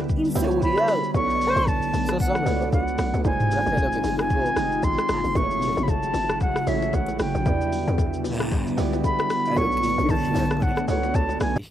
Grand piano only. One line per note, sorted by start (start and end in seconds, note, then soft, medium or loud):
0.00 0.35 B3 medium
0.00 1.16 D4 medium
0.00 0.36 E4 medium
0.00 0.37 G4 medium
0.00 1.16 D5 medium
0.35 1.00 B3 medium
0.35 1.00 E4 medium
0.35 1.01 F#4 medium
0.35 1.01 G4 medium
0.35 0.44 C5 medium
0.43 1.04 C#5 loud
1.14 1.99 B3 medium
1.14 1.22 C#4 medium
1.14 2.00 F#4 medium
1.14 2.00 A4 medium
1.14 2.00 C#5 medium
1.21 2.03 D4 medium
2.46 3.11 B3 medium
2.46 3.11 D4 medium
2.46 3.11 F#4 medium
2.46 3.11 A4 medium
2.46 2.54 C#5 medium
2.54 3.15 D5 medium
3.25 4.11 G3 medium
3.25 4.10 G#3 medium
3.25 4.10 D#4 medium
3.25 4.10 F4 medium
3.25 4.11 C5 medium
4.56 5.21 G#3 medium
4.56 5.21 D#4 medium
4.56 5.22 F4 medium
4.56 5.22 G4 medium
4.56 5.22 D#5 medium
5.35 6.21 G#3 medium
5.35 6.20 A3 medium
5.35 6.21 E4 medium
5.35 6.21 F#4 medium
5.35 5.44 B4 medium
5.43 6.24 C#5 medium
6.66 6.74 G#3 medium
6.66 7.32 E4 medium
6.66 7.32 F#4 medium
6.66 7.32 G#4 medium
6.66 7.33 C#5 medium
6.73 7.35 A3 medium
7.46 8.31 B3 medium
7.46 8.31 D4 medium
7.46 8.31 E4 medium
7.46 8.32 G4 medium
7.46 8.32 D5 medium
8.77 9.42 B3 medium
8.77 9.42 E4 medium
8.77 9.43 F#4 medium
8.77 9.43 G4 medium
8.77 9.43 D5 loud
9.56 10.41 B3 medium
9.56 10.42 D4 medium
9.56 10.42 F#4 medium
9.56 10.42 A4 medium
9.56 10.42 C#5 medium
10.88 11.53 B3 medium
10.88 11.53 D4 medium
10.88 11.53 F#4 medium
10.88 11.53 A4 medium
10.88 11.54 C#5 medium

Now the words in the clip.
Inseguridad. Sos hombre, papi. Acostumbraste a lo que te tocó y a seguir. Ah, a lo que quiero llegar con esto es